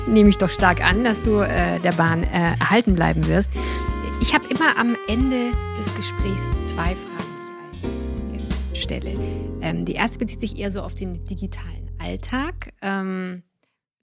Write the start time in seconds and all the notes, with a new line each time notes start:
Already playing: G1 G#4
0.26 kick
0.47 ride
0.58 G#1 G4, snare, hi-hat pedal, ride
0.91 D#2 G#3 A#3 C4 D#4 G4, kick
1.14 ride
1.23 G#1 G#3 A#3 C4 D#4 F#4, kick, ride
1.58 kick, snare
1.78 D#4, ride
1.90 snare, hi-hat pedal, ride
2.23 kick
2.45 A#1, ride
2.55 ride
2.89 C2, kick
3.10 ride
3.23 snare, hi-hat pedal, ride
3.55 G#3 A#3 C4 D#4 F4 F#4
3.78 ride
3.88 C#2 G#3 A#3 C#4 D#4 F4, kick, ride
4.12 snare
4.22 kick, snare
4.42 G4, ride
4.54 snare, hi-hat pedal, ride
4.88 G4
5.09 D#2, ride
5.19 G#4, kick, ride
5.53 F2, kick
5.75 ride
5.86 G2 F4, snare, hi-hat pedal, ride
6.18 A#1 G#3 A#3 C#4 D#4 F4, kick
6.42 ride
6.52 D#2 G3 A#3 C#4 D#4 F4 G4, kick, ride
6.77 snare
6.86 kick, snare
7.06 F4, ride
7.18 snare, hi-hat pedal, ride
7.73 F2, ride
7.83 C2 G3 A#3 C4 E4 G4, ride
8.17 C#2
8.38 ride
8.50 C2, snare, hi-hat pedal, ride
8.71 E4 C5
8.83 C2 A#4
9.04 A#3 G4, ride
9.13 F1 G#3 A#3 C4
9.18 D#4 G4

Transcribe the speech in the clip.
Nehme ich doch stark an, dass du äh, der Bahn äh, erhalten bleiben wirst. Ich habe immer am Ende des Gesprächs zwei Fragen, die ich allen Gästen stelle. Ähm, die erste bezieht sich eher so auf den digitalen Alltag. Ähm,